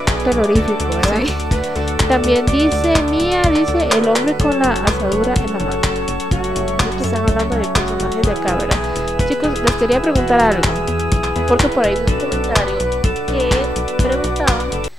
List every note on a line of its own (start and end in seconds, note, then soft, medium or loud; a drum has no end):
0.00 0.53 B2 medium
0.00 0.53 B3 medium
0.00 0.53 D4 medium
0.00 0.53 F#4 medium
0.00 0.52 B4 medium
0.00 0.53 B4 medium
0.00 4.36 D5 medium
0.00 0.54 E5 medium
0.00 2.44 D6 loud
0.08 0.29 B1 medium
0.08 0.57 G#4 medium
0.08 kick loud
0.08 clap loud
0.08 closed hi-hat medium
0.20 closed hi-hat soft
0.32 0.42 B1 loud
0.32 closed hi-hat medium
0.44 closed hi-hat soft
0.55 0.66 D2 loud
0.55 1.73 D3 medium
0.55 1.73 A3 medium
0.55 1.73 D4 medium
0.55 1.73 F#4 medium
0.55 1.73 A4 medium
0.55 8.20 A4 medium
0.55 1.03 A4 loud
0.55 4.36 F#5 medium
0.55 kick loud
0.55 closed hi-hat medium
0.68 closed hi-hat soft
0.80 1.01 D2 medium
0.80 closed hi-hat medium
0.92 closed hi-hat soft
1.04 1.25 A1 loud
1.04 1.48 A4 loud
1.04 kick loud
1.04 clap loud
1.04 closed hi-hat medium
1.16 closed hi-hat soft
1.28 1.49 D2 medium
1.28 closed hi-hat medium
1.40 closed hi-hat soft
1.51 1.62 D2 loud
1.51 1.77 B4 loud
1.51 kick loud
1.51 closed hi-hat medium
1.64 closed hi-hat soft
1.76 1.97 D2 medium
1.76 2.45 D3 medium
1.76 2.45 A3 medium
1.76 2.45 D4 medium
1.76 2.45 F#4 medium
1.76 2.47 A4 loud
1.76 2.45 A4 medium
1.76 closed hi-hat soft
1.88 closed hi-hat soft
2.00 2.21 D2 medium
2.00 kick loud
2.00 clap loud
2.00 closed hi-hat medium
2.12 closed hi-hat soft
2.24 2.34 D2 medium
2.24 closed hi-hat medium
2.36 closed hi-hat soft
2.47 2.69 D2 medium
2.47 3.65 D3 medium
2.47 3.65 A3 medium
2.47 3.65 D4 medium
2.47 3.65 F#4 medium
2.47 3.65 A4 medium
2.47 2.92 D5 loud
2.47 4.38 E6 loud
2.47 kick loud
2.47 closed hi-hat loud
2.60 closed hi-hat soft
2.72 2.93 D2 loud
2.72 closed hi-hat medium
2.84 closed hi-hat soft
2.95 3.17 D2 loud
2.95 kick loud
2.95 clap loud
2.95 closed hi-hat loud
3.08 closed hi-hat soft
3.20 3.41 D1 medium
3.20 closed hi-hat medium
3.32 closed hi-hat soft
3.44 3.55 D2 medium
3.44 kick loud
3.44 closed hi-hat medium
3.56 clap soft
3.56 closed hi-hat soft
3.68 3.89 D2 medium
3.68 4.37 D3 medium
3.68 4.37 A3 medium
3.68 4.37 D4 medium
3.68 4.37 F#4 medium
3.68 4.37 A4 medium
3.68 closed hi-hat soft
3.80 closed hi-hat soft
3.92 4.36 B4 loud
3.92 clap loud
3.92 closed hi-hat loud
4.04 closed hi-hat soft
4.16 clap medium
4.16 closed hi-hat medium
4.28 closed hi-hat soft
4.40 4.50 F#1 medium
4.40 5.57 F#3 medium
4.40 5.57 C#4 medium
4.40 5.57 F#4 medium
4.40 5.57 A4 medium
4.40 4.89 A4 loud
4.40 5.57 C#5 medium
4.40 8.20 C#5 medium
4.40 6.30 F#5 medium
4.40 8.20 C#6 medium
4.40 kick loud
4.40 closed hi-hat loud
4.52 closed hi-hat soft
4.64 4.85 F#1 medium
4.64 closed hi-hat medium
4.76 closed hi-hat soft
4.87 5.09 C#2 loud
4.87 5.37 B4 loud
4.87 kick loud
4.87 clap loud
4.87 closed hi-hat loud
5.00 closed hi-hat soft
5.12 5.33 F#1 medium
5.12 closed hi-hat medium
5.24 closed hi-hat soft
5.36 5.47 F#1 loud
5.36 5.83 A4 loud
5.36 kick loud
5.36 closed hi-hat medium
5.48 closed hi-hat soft
5.60 5.81 F#1 medium
5.60 6.29 F#3 medium
5.60 6.29 C#4 medium
5.60 6.29 F#4 medium
5.60 6.29 A4 medium
5.60 6.29 C#5 medium
5.60 closed hi-hat soft
5.72 closed hi-hat soft
5.84 6.05 F#1 medium
5.84 6.28 A4 medium
5.84 kick loud
5.84 clap loud
5.84 closed hi-hat medium
5.96 closed hi-hat soft
6.08 6.18 F#1 medium
6.08 closed hi-hat medium
6.20 closed hi-hat soft
6.31 6.53 F#1 medium
6.31 7.49 F#3 medium
6.31 7.49 C#4 medium
6.31 7.49 F#4 medium
6.31 6.67 F#4 medium
6.31 7.49 A4 medium
6.31 7.49 C#5 medium
6.31 12.04 E5 medium
6.31 kick loud
6.31 closed hi-hat medium
6.44 closed hi-hat soft
6.56 6.77 F#1 loud
6.56 closed hi-hat medium
6.68 closed hi-hat soft
6.80 7.01 F#1 loud
6.80 7.02 F#4 medium
6.80 kick loud
6.80 clap loud
6.80 closed hi-hat medium
6.92 closed hi-hat soft
7.04 7.25 F#2 medium
7.04 7.46 A4 medium
7.04 closed hi-hat medium
7.16 closed hi-hat soft
7.28 7.49 C#2 medium
7.28 kick loud
7.28 closed hi-hat medium
7.40 clap soft
7.40 closed hi-hat soft
7.52 7.62 C#2 loud
7.52 8.21 F#3 medium
7.52 8.21 C#4 medium
7.52 8.21 F#4 medium
7.52 8.21 A4 medium
7.52 8.21 C#5 medium
7.52 closed hi-hat soft
7.64 closed hi-hat soft
7.76 7.97 F#1 medium
7.76 8.25 F#4 medium
7.76 kick loud
7.76 clap loud
7.76 closed hi-hat medium
7.88 closed hi-hat soft
8.00 8.10 F#1 loud
8.00 closed hi-hat medium
8.12 closed hi-hat soft
8.24 8.34 E1 loud
8.24 9.41 E3 medium
8.24 9.41 B3 medium
8.24 9.41 E4 medium
8.24 9.41 G#4 medium
8.24 8.72 G#4 loud
8.24 9.41 B4 medium
8.24 12.04 B4 medium
8.24 12.04 G#5 medium
8.24 12.04 E6 medium
8.24 kick loud
8.24 closed hi-hat medium
8.36 closed hi-hat soft
8.47 8.69 E1 medium
8.47 closed hi-hat medium
8.60 closed hi-hat soft
8.71 8.93 B1 loud
8.71 9.17 G#4 loud
8.71 kick loud
8.71 clap loud
8.71 closed hi-hat medium
8.84 closed hi-hat soft
8.96 9.17 E1 medium
8.96 closed hi-hat medium
9.08 closed hi-hat soft
9.19 9.30 E1 loud
9.19 9.42 B4 loud
9.19 kick loud
9.19 closed hi-hat medium
9.32 closed hi-hat soft
9.44 9.65 E1 medium
9.44 10.13 E3 medium
9.44 10.13 B3 medium
9.44 10.13 E4 medium
9.44 10.12 G#4 loud
9.44 10.13 G#4 medium
9.44 10.13 B4 medium
9.44 closed hi-hat soft
9.56 closed hi-hat soft
9.68 9.89 E1 medium
9.68 kick loud
9.68 clap loud
9.68 closed hi-hat medium
9.80 closed hi-hat soft
9.92 10.02 E1 medium
9.92 closed hi-hat medium
10.04 closed hi-hat soft
10.16 10.37 E1 medium
10.16 11.33 E3 medium
10.16 11.33 B3 medium
10.16 11.33 E4 medium
10.16 10.65 F#4 loud
10.16 11.33 G#4 medium
10.16 11.33 B4 medium
10.16 kick loud
10.16 closed hi-hat medium
10.28 closed hi-hat soft
10.40 10.61 E1 loud
10.40 closed hi-hat medium
10.52 closed hi-hat soft
10.64 10.85 E1 loud
10.64 11.62 G#4 loud
10.64 kick loud
10.64 clap loud
10.64 closed hi-hat medium
10.76 closed hi-hat soft
10.88 11.09 E2 medium
10.88 closed hi-hat medium
11.00 closed hi-hat soft
11.12 11.33 B1 medium
11.12 kick loud
11.12 closed hi-hat medium
11.24 clap soft
11.24 closed hi-hat soft
11.36 11.57 E2 medium
11.36 12.05 E3 medium
11.36 12.05 B3 medium
11.36 12.05 E4 medium
11.36 12.05 G#4 medium
11.36 12.05 B4 medium
11.36 closed hi-hat soft
11.48 closed hi-hat soft
11.60 11.70 E1 medium
11.60 12.10 B4 loud
11.60 kick loud
11.60 clap loud
11.60 closed hi-hat medium
11.72 closed hi-hat soft
11.84 12.05 E1 medium
11.84 closed hi-hat medium
11.96 closed hi-hat soft
12.07 12.18 B1 loud
12.07 13.25 B2 medium
12.07 13.25 B3 medium
12.07 13.25 D4 medium
12.07 13.25 F#4 medium
12.07 12.58 A4 loud
12.07 14.88 B4 medium
12.07 13.25 B4 medium
12.07 14.88 D5 medium
12.07 14.88 F#5 medium
12.07 14.88 D6 medium
12.07 kick loud
12.07 closed hi-hat medium
12.20 closed hi-hat soft
12.32 12.53 B1 medium
12.32 closed hi-hat medium
12.44 closed hi-hat soft
12.56 12.77 F#1 loud
12.56 13.04 B4 loud
12.56 kick loud
12.56 clap loud
12.56 closed hi-hat medium
12.68 closed hi-hat soft
12.80 13.01 B1 medium
12.80 closed hi-hat medium
12.92 closed hi-hat soft
13.04 13.14 B1 loud
13.04 13.49 A4 loud
13.04 kick loud
13.04 closed hi-hat medium
13.16 closed hi-hat soft
13.28 13.49 B1 medium
13.28 13.97 B2 medium
13.28 13.97 B3 medium
13.28 13.97 D4 medium
13.28 13.97 F#4 medium
13.28 13.97 B4 medium
13.28 closed hi-hat soft
13.40 closed hi-hat soft
13.51 13.73 B1 medium
13.51 14.02 A4 loud
13.51 kick loud
13.51 clap loud
13.51 closed hi-hat medium
13.64 closed hi-hat soft
13.76 13.86 B1 medium
13.76 closed hi-hat medium
13.88 closed hi-hat soft
13.99 14.21 B1 medium
13.99 14.88 B2 medium
13.99 14.88 B3 medium
13.99 14.88 D4 medium
13.99 14.88 F#4 medium
13.99 14.34 F#4 medium
13.99 14.88 B4 medium
13.99 kick loud
13.99 closed hi-hat medium
14.12 closed hi-hat soft
14.24 14.45 B1 loud
14.24 closed hi-hat medium
14.36 closed hi-hat soft
14.48 14.69 B1 loud
14.48 14.74 F#4 medium
14.48 kick loud
14.48 clap loud
14.48 closed hi-hat medium
14.60 closed hi-hat soft
14.72 14.88 F#1 medium
14.72 14.88 A4 medium
14.72 closed hi-hat medium
14.84 closed hi-hat soft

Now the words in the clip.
terrorífico, ¿verdad? Sí. También dice Mía, dice el hombre con la asadura en la mano. Me imagino Ahí que está. están hablando de personajes de acá, ¿verdad? Chicos, les quería preguntar algo. Porque por ahí vi un comentario que preguntaban